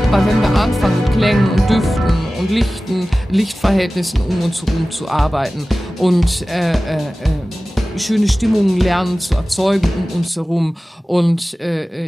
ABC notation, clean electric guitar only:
X:1
M:4/4
L:1/16
Q:1/4=116
K:Bphr
V:1 name="Clean electric guitar"
[F,B,DA] z [F,B,DA] [F,B,DA] z2 [F,B,DA] z2 [F,B,DA] [F,B,DA] z [F,B,DB] z2 [F,B,DA] | z16 | z16 | z16 |
z16 |]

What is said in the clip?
Weil wenn wir anfangen mit Klängen und Düften und Lichten, Lichtverhältnissen um uns herum zu arbeiten und äh, äh, äh, schöne Stimmungen lernen zu erzeugen um uns herum und äh,